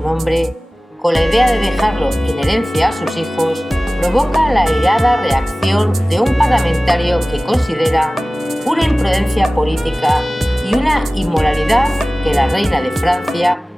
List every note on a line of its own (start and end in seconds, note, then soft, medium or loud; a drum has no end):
0.00 0.51 B1 medium
0.00 0.48 D3 medium
0.00 0.48 B3 medium
0.00 0.48 A4 medium
0.20 cabasa medium
0.36 cabasa soft
0.44 cabasa soft
1.14 2.13 F#1 medium
1.14 3.69 F#2 medium
1.14 6.22 E3 medium
1.14 6.22 A3 medium
1.14 6.22 F#4 medium
1.14 1.81 C#5 loud
1.14 kick loud
1.14 cabasa soft
1.32 cabasa soft
1.47 cabasa medium
1.63 cabasa soft
1.78 3.06 A3 medium
1.78 2.44 B4 loud
1.78 snare loud
1.78 cabasa soft
2.11 2.31 C#2 medium
2.11 cabasa medium
2.28 cabasa soft
2.43 2.53 A1 medium
2.43 3.08 A4 loud
2.43 kick loud
2.43 cabasa soft
2.75 kick medium
2.75 cabasa medium
2.92 cabasa soft
3.06 4.34 A3 medium
3.06 3.38 C#4 medium
3.06 5.63 F#4 medium
3.06 3.71 B4 medium
3.06 snare medium
3.06 cabasa soft
3.24 cabasa soft
3.38 5.62 C#4 medium
3.38 cabasa medium
3.56 cabasa soft
3.70 4.68 F#1 medium
3.70 6.31 F#2 medium
3.70 4.31 C#5 loud
3.70 kick loud
3.70 cabasa soft
3.87 snare soft
3.87 cabasa soft
4.03 cabasa medium
4.19 cabasa soft
4.34 5.62 A3 medium
4.34 snare loud
4.34 cabasa soft
4.66 4.87 C#2 medium
4.66 5.90 A4 loud
4.66 cabasa medium
4.83 cabasa soft
4.99 kick loud
4.99 cabasa soft
5.30 5.50 F#1 medium
5.30 kick loud
5.30 cabasa medium
5.47 cabasa soft
5.62 6.17 F#2 loud
5.62 6.89 A3 medium
5.62 5.94 C#4 medium
5.62 8.18 F#4 medium
5.62 snare loud
5.62 cabasa soft
5.79 cabasa soft
5.94 8.24 C#4 medium
5.94 cabasa medium
6.11 cabasa soft
6.26 7.23 B1 medium
6.26 8.80 B2 medium
6.26 11.33 D3 medium
6.26 11.33 B3 medium
6.26 8.79 A4 medium
6.26 6.92 C#5 loud
6.26 kick loud
6.26 cabasa soft
6.42 cabasa soft
6.58 cabasa medium
6.74 cabasa soft
6.89 8.17 A3 medium
6.89 7.54 B4 medium
6.89 snare loud
6.89 cabasa soft
7.22 7.42 F#1 medium
7.22 cabasa medium
7.38 cabasa soft
7.54 7.64 D2 medium
7.54 8.20 A4 medium
7.54 kick loud
7.54 cabasa soft
7.86 kick loud
7.86 cabasa medium
8.02 cabasa soft
8.17 9.44 A3 medium
8.17 8.49 D4 medium
8.17 10.73 F#4 medium
8.17 8.84 B4 medium
8.17 snare loud
8.17 cabasa soft
8.34 cabasa soft
8.40 cabasa soft
8.45 cabasa soft
8.49 10.73 D4 medium
8.49 cabasa medium
8.56 cabasa soft
8.61 cabasa soft
8.66 cabasa soft
8.81 9.78 B1 medium
8.81 11.42 B2 medium
8.81 11.34 G#4 medium
8.81 9.46 C#5 loud
8.81 kick loud
8.81 cabasa soft
8.90 snare soft
8.98 cabasa soft
9.13 cabasa medium
9.29 cabasa soft
9.45 10.72 A3 medium
9.45 snare loud
9.45 cabasa soft
9.76 9.97 F#1 medium
9.76 11.01 B4 loud
9.76 cabasa medium
9.93 cabasa soft
10.04 cabasa soft
10.09 kick loud
10.09 cabasa soft
10.15 cabasa soft
10.41 10.61 B1 medium
10.41 kick loud
10.41 cabasa medium
10.57 cabasa soft
10.72 11.27 F#1 medium
10.72 12.00 A3 medium
10.72 11.04 D4 medium
10.72 13.29 F#4 medium
10.72 snare medium
10.72 cabasa soft
10.89 cabasa soft
11.04 13.34 D4 medium
11.04 cabasa medium
11.22 cabasa soft
11.36 12.34 F#1 loud
11.36 13.55 F#2 medium
11.36 13.55 E3 medium
11.36 13.55 A3 medium
11.36 13.55 F#4 medium
11.36 12.04 C#5 loud
11.36 kick loud
11.36 cabasa soft
11.54 cabasa soft
11.69 cabasa medium
11.85 cabasa soft
11.88 cabasa soft
11.91 cabasa soft
11.93 cabasa soft
11.96 cabasa soft
11.99 13.27 A3 medium
11.99 snare loud
11.99 cabasa soft
12.01 12.68 B4 loud
12.01 cabasa soft
12.32 12.52 C#2 medium
12.32 cabasa medium
12.49 cabasa soft
12.64 12.74 A1 medium
12.64 13.31 A4 loud
12.64 kick loud
12.64 cabasa soft
12.96 kick loud
12.96 cabasa medium
13.13 cabasa soft
13.28 13.55 A3 medium
13.28 13.55 C#4 medium
13.28 13.55 F#4 medium
13.28 13.55 B4 loud
13.28 snare loud
13.28 cabasa soft
13.44 cabasa soft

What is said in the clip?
nombre, con la idea de dejarlo en herencia a sus hijos, provoca la irada reacción de un parlamentario que considera una imprudencia política y una inmoralidad que la reina de Francia